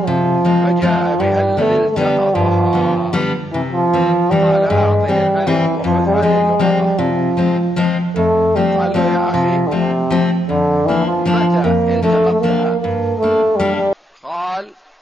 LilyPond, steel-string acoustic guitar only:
\new Staff \with { instrumentName = "Steel-string acoustic guitar" } { \clef bass \time 3/4 \key f \minor \tempo 4 = 155 c4 <f aes c'>8 r8 <f aes c'>8 r8 | g,4 <d g b>8 r8 <d g b>8 r8 | g,4 <d g b>8 r8 <d g b>8 r8 | c4 <e g c'>8 r8 <e g c'>8 r8 |
g,4 <e g c'>8 r8 <e g c'>8 r8 | f,4 <f aes c'>8 r8 <f aes c'>8 r8 | c4 <f aes c'>8 r8 <f aes c'>8 r8 | \key f \major f,4 <f a c'>8 r8 <f a c'>8 r8 |
c4 <f a c'>8 r8 <f a c'>8 r8 | f,4 <f bes d'>8 r8 <f bes d'>8 r8 | f,4 <f bes d'>8 r8 <f bes d'>8 r8 | g,4 <g bes d'>8 r8 <g bes d'>8 r8 | }